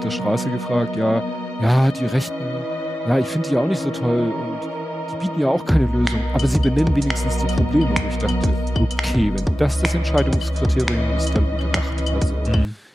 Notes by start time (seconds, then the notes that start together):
Already playing: F#3 B3 A#4 D#5
1.90 E3 C#4 B4
3.80 A#4
5.69 B1 F#3 B3 A#4 D#5, kick
6.07 finger snap, closed hi-hat
6.39 closed hi-hat, claves
6.55 B1, kick, closed hi-hat
6.63 claves
6.78 closed hi-hat
6.87 kick
7.02 closed hi-hat
7.10 finger snap
7.49 closed hi-hat, claves
7.58 kick
7.81 claves
7.96 finger snap, kick, closed hi-hat
8.20 closed hi-hat
8.29 closed hi-hat, claves
8.44 B1, kick, closed hi-hat
8.67 closed hi-hat
8.76 kick, claves
8.91 closed hi-hat, claves
8.99 finger snap
9.14 F#1, kick
9.38 closed hi-hat
9.46 C#2 E3 C#4 B4 D#5, kick
9.85 finger snap, closed hi-hat
10.18 closed hi-hat, claves
10.33 C#2, kick, closed hi-hat
10.41 claves
10.56 closed hi-hat
10.65 kick
10.80 closed hi-hat
10.88 finger snap
11.27 closed hi-hat, claves
11.36 kick
11.59 claves
11.74 finger snap, kick, closed hi-hat
11.98 closed hi-hat
12.06 closed hi-hat, claves
12.21 C#2, kick, closed hi-hat
12.45 closed hi-hat
12.54 kick, claves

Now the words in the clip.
der Straße gefragt, ja, ja, die Rechten, ja, ich finde die auch nicht so toll und die bieten ja auch keine Lösung, aber sie benennen wenigstens die Probleme, wo ich dachte, okay, wenn das das Entscheidungskriterium ist, dann gute Nacht. Also mhm.